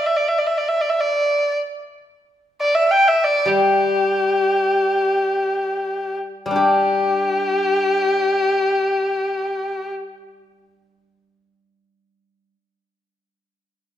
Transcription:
0, 0, Header, 1, 3, 480
1, 0, Start_track
1, 0, Tempo, 500000
1, 13416, End_track
2, 0, Start_track
2, 0, Title_t, "Erhu"
2, 0, Program_c, 0, 110
2, 60, Note_on_c, 0, 76, 49
2, 159, Note_on_c, 0, 74, 47
2, 174, Note_off_c, 0, 76, 0
2, 270, Note_on_c, 0, 76, 48
2, 284, Note_off_c, 0, 74, 0
2, 368, Note_on_c, 0, 74, 46
2, 383, Note_off_c, 0, 76, 0
2, 450, Note_on_c, 0, 76, 47
2, 465, Note_off_c, 0, 74, 0
2, 555, Note_on_c, 0, 74, 47
2, 570, Note_off_c, 0, 76, 0
2, 653, Note_on_c, 0, 76, 54
2, 668, Note_off_c, 0, 74, 0
2, 779, Note_on_c, 0, 74, 50
2, 793, Note_off_c, 0, 76, 0
2, 861, Note_on_c, 0, 76, 47
2, 875, Note_off_c, 0, 74, 0
2, 966, Note_on_c, 0, 74, 56
2, 980, Note_off_c, 0, 76, 0
2, 1501, Note_off_c, 0, 74, 0
2, 2504, Note_on_c, 0, 74, 59
2, 2638, Note_on_c, 0, 76, 61
2, 2652, Note_off_c, 0, 74, 0
2, 2797, Note_on_c, 0, 79, 64
2, 2811, Note_off_c, 0, 76, 0
2, 2959, Note_on_c, 0, 76, 60
2, 2974, Note_off_c, 0, 79, 0
2, 3112, Note_on_c, 0, 74, 66
2, 3126, Note_off_c, 0, 76, 0
2, 3332, Note_on_c, 0, 67, 58
2, 3346, Note_off_c, 0, 74, 0
2, 5922, Note_off_c, 0, 67, 0
2, 6320, Note_on_c, 0, 67, 54
2, 9512, Note_off_c, 0, 67, 0
2, 13416, End_track
3, 0, Start_track
3, 0, Title_t, "Guzheng"
3, 0, Program_c, 1, 107
3, 3317, Note_on_c, 1, 55, 46
3, 6188, Note_off_c, 1, 55, 0
3, 6199, Note_on_c, 1, 55, 33
3, 6247, Note_on_c, 1, 62, 32
3, 6294, Note_on_c, 1, 67, 34
3, 10135, Note_off_c, 1, 67, 0
3, 10815, Note_off_c, 1, 62, 0
3, 12022, Note_off_c, 1, 55, 0
3, 13416, End_track
0, 0, End_of_file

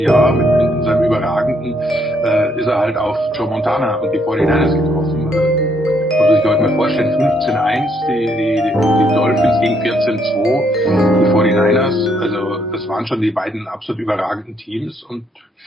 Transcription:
0, 0, Header, 1, 3, 480
1, 0, Start_track
1, 0, Key_signature, -3, "major"
1, 0, Tempo, 1090909
1, 17, Time_signature, 4, 2, 24, 8
1, 3857, Tempo, 1071429
1, 5750, End_track
2, 0, Start_track
2, 0, Title_t, "Vibraphone"
2, 0, Program_c, 0, 11
2, 36, Note_on_c, 0, 75, 83
2, 836, Note_on_c, 0, 74, 73
2, 856, Note_off_c, 0, 75, 0
2, 984, Note_off_c, 0, 74, 0
2, 996, Note_on_c, 0, 75, 61
2, 1784, Note_off_c, 0, 75, 0
2, 2342, Note_on_c, 0, 72, 74
2, 2416, Note_off_c, 0, 72, 0
2, 2454, Note_on_c, 0, 70, 51
2, 2574, Note_on_c, 0, 72, 56
2, 2597, Note_off_c, 0, 70, 0
2, 2687, Note_on_c, 0, 75, 85
2, 2739, Note_off_c, 0, 72, 0
2, 2790, Note_off_c, 0, 75, 0
2, 2813, Note_on_c, 0, 73, 53
2, 2891, Note_off_c, 0, 73, 0
2, 2939, Note_on_c, 0, 74, 53
2, 3053, Note_on_c, 0, 75, 55
2, 3079, Note_off_c, 0, 74, 0
2, 3169, Note_on_c, 0, 77, 60
2, 3217, Note_off_c, 0, 75, 0
2, 3270, Note_off_c, 0, 77, 0
2, 3291, Note_on_c, 0, 78, 66
2, 3369, Note_off_c, 0, 78, 0
2, 3414, Note_on_c, 0, 79, 68
2, 3529, Note_on_c, 0, 70, 45
2, 3555, Note_off_c, 0, 79, 0
2, 3640, Note_on_c, 0, 74, 66
2, 3694, Note_off_c, 0, 70, 0
2, 3744, Note_off_c, 0, 74, 0
2, 3771, Note_on_c, 0, 77, 61
2, 3847, Note_off_c, 0, 77, 0
2, 3884, Note_on_c, 0, 79, 90
2, 4004, Note_on_c, 0, 75, 66
2, 4030, Note_off_c, 0, 79, 0
2, 4129, Note_on_c, 0, 77, 71
2, 4172, Note_off_c, 0, 75, 0
2, 4230, Note_off_c, 0, 77, 0
2, 4257, Note_on_c, 0, 76, 77
2, 4332, Note_off_c, 0, 76, 0
2, 4371, Note_on_c, 0, 75, 53
2, 4492, Note_on_c, 0, 74, 65
2, 4515, Note_off_c, 0, 75, 0
2, 4611, Note_on_c, 0, 72, 73
2, 4657, Note_off_c, 0, 74, 0
2, 4711, Note_off_c, 0, 72, 0
2, 4743, Note_on_c, 0, 70, 62
2, 4815, Note_off_c, 0, 70, 0
2, 4855, Note_on_c, 0, 72, 66
2, 5088, Note_on_c, 0, 68, 60
2, 5156, Note_off_c, 0, 72, 0
2, 5189, Note_off_c, 0, 68, 0
2, 5221, Note_on_c, 0, 65, 56
2, 5294, Note_off_c, 0, 65, 0
2, 5334, Note_on_c, 0, 66, 66
2, 5750, Note_off_c, 0, 66, 0
2, 5750, End_track
3, 0, Start_track
3, 0, Title_t, "Grand piano"
3, 0, Program_c, 1, 0
3, 0, Control_c, 1, 64, 127
3, 24, Note_on_c, 1, 39, 43
3, 29, Note_on_c, 1, 46, 42
3, 29, Note_on_c, 1, 53, 45
3, 31, Note_on_c, 1, 50, 37
3, 32, Note_on_c, 1, 67, 51
3, 1300, Note_on_c, 1, 75, 39
3, 1459, Note_on_c, 1, 74, 35
3, 1553, Note_off_c, 1, 75, 0
3, 1618, Note_on_c, 1, 72, 40
3, 1773, Note_off_c, 1, 74, 0
3, 1773, Note_on_c, 1, 70, 39
3, 1873, Note_off_c, 1, 72, 0
3, 1926, Note_off_c, 1, 39, 0
3, 1926, Note_off_c, 1, 53, 0
3, 1931, Note_off_c, 1, 67, 0
3, 1932, Note_on_c, 1, 51, 34
3, 1932, Note_on_c, 1, 53, 43
3, 1933, Note_on_c, 1, 39, 46
3, 1934, Note_on_c, 1, 62, 37
3, 1937, Note_on_c, 1, 67, 49
3, 1946, Control_c, 1, 64, 0
3, 1947, Note_off_c, 1, 46, 0
3, 1948, Note_off_c, 1, 50, 0
3, 2029, Control_c, 1, 64, 127
3, 2030, Note_off_c, 1, 70, 0
3, 2885, Note_off_c, 1, 51, 0
3, 2891, Note_on_c, 1, 51, 33
3, 2895, Note_on_c, 1, 60, 35
3, 2904, Note_on_c, 1, 65, 40
3, 3845, Note_on_c, 1, 45, 47
3, 3846, Note_off_c, 1, 60, 0
3, 3847, Note_on_c, 1, 55, 43
3, 3849, Note_off_c, 1, 39, 0
3, 3849, Note_off_c, 1, 53, 0
3, 3850, Note_off_c, 1, 51, 0
3, 3850, Note_off_c, 1, 62, 0
3, 3851, Note_off_c, 1, 67, 0
3, 3853, Note_on_c, 1, 60, 41
3, 3856, Note_off_c, 1, 65, 0
3, 3859, Control_c, 1, 64, 0
3, 3862, Note_on_c, 1, 63, 42
3, 3864, Note_on_c, 1, 69, 53
3, 3938, Control_c, 1, 64, 127
3, 4791, Note_on_c, 1, 44, 46
3, 4801, Note_on_c, 1, 54, 47
3, 4808, Note_off_c, 1, 60, 0
3, 4813, Note_off_c, 1, 45, 0
3, 4814, Note_off_c, 1, 55, 0
3, 4815, Note_on_c, 1, 60, 41
3, 4821, Note_off_c, 1, 63, 0
3, 4822, Note_off_c, 1, 69, 0
3, 4823, Control_c, 1, 64, 0
3, 4829, Note_on_c, 1, 62, 42
3, 4843, Note_on_c, 1, 68, 58
3, 4909, Control_c, 1, 64, 127
3, 5750, Note_off_c, 1, 44, 0
3, 5750, Note_off_c, 1, 54, 0
3, 5750, Note_off_c, 1, 60, 0
3, 5750, Note_off_c, 1, 62, 0
3, 5750, Note_off_c, 1, 68, 0
3, 5750, End_track
0, 0, End_of_file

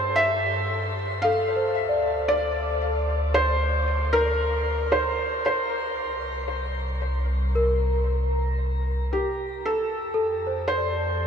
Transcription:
0, 0, Header, 1, 4, 480
1, 0, Start_track
1, 0, Tempo, 1056338
1, 568, Time_signature, 4, 2, 24, 8
1, 2486, Tempo, 1036269
1, 5170, End_track
2, 0, Start_track
2, 0, Title_t, "Celesta"
2, 0, Program_c, 0, 8
2, 565, Note_on_c, 0, 69, 47
2, 642, Control_c, 0, 64, 127
2, 710, Note_on_c, 0, 72, 42
2, 858, Note_on_c, 0, 74, 45
2, 1036, Note_off_c, 0, 69, 0
2, 1168, Note_off_c, 0, 72, 0
2, 1303, Note_off_c, 0, 74, 0
2, 2494, Control_c, 0, 64, 0
2, 2587, Control_c, 0, 64, 127
2, 3451, Note_on_c, 0, 70, 55
2, 3918, Note_off_c, 0, 70, 0
2, 4416, Control_c, 0, 64, 0
2, 4485, Control_c, 0, 64, 127
2, 4650, Note_on_c, 0, 69, 65
2, 4801, Note_on_c, 0, 72, 49
2, 4943, Note_on_c, 0, 74, 47
2, 5117, Note_off_c, 0, 69, 0
2, 5170, Note_off_c, 0, 72, 0
2, 5170, Note_off_c, 0, 74, 0
2, 5170, End_track
3, 0, Start_track
3, 0, Title_t, "Felt piano"
3, 0, Program_c, 1, 0
3, 0, Note_on_c, 1, 72, 76
3, 71, Note_on_c, 1, 76, 85
3, 82, Note_off_c, 1, 72, 0
3, 554, Note_on_c, 1, 77, 82
3, 575, Note_off_c, 1, 76, 0
3, 1038, Note_on_c, 1, 74, 82
3, 1057, Note_off_c, 1, 77, 0
3, 1519, Note_on_c, 1, 72, 83
3, 1540, Note_off_c, 1, 74, 0
3, 1876, Note_on_c, 1, 70, 88
3, 1897, Note_off_c, 1, 72, 0
3, 2235, Note_on_c, 1, 72, 73
3, 2254, Note_off_c, 1, 70, 0
3, 2473, Note_off_c, 1, 72, 0
3, 2480, Note_on_c, 1, 72, 64
3, 3427, Note_off_c, 1, 72, 0
3, 4179, Note_on_c, 1, 67, 69
3, 4422, Note_off_c, 1, 67, 0
3, 4424, Note_on_c, 1, 69, 78
3, 4897, Note_on_c, 1, 72, 90
3, 4910, Note_off_c, 1, 69, 0
3, 5170, Note_off_c, 1, 72, 0
3, 5170, End_track
4, 0, Start_track
4, 0, Title_t, "Synth drone"
4, 0, Program_c, 2, 95
4, 0, Note_on_c, 2, 43, 76
4, 540, Note_off_c, 2, 43, 0
4, 557, Note_on_c, 2, 38, 76
4, 2459, Note_off_c, 2, 38, 0
4, 2483, Note_on_c, 2, 36, 80
4, 4384, Note_off_c, 2, 36, 0
4, 4407, Note_on_c, 2, 41, 77
4, 5170, Note_off_c, 2, 41, 0
4, 5170, End_track
0, 0, End_of_file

